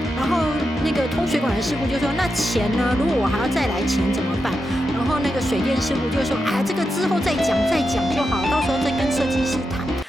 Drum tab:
CC |--------|--------|--------|--------|
HH |o-o-o-o-|o-o-o-o-|o-o-o-o-|o-o-o-o-|
SD |-o-o-o-o|-o-o-o-o|-o-o-o-o|-o-o-o-o|
BD |o-o-o-o-|o-o-o-o-|o-o-o-o-|o-o-o-o-|

CC |--------|x-x-x-x-|x-x-x-x-|
HH |o-o-----|--------|--------|
SD |-o-o--oo|-o-o-o-o|-o-o-o-o|
BD |o-o-----|o-o-o-o-|o-o-o-o-|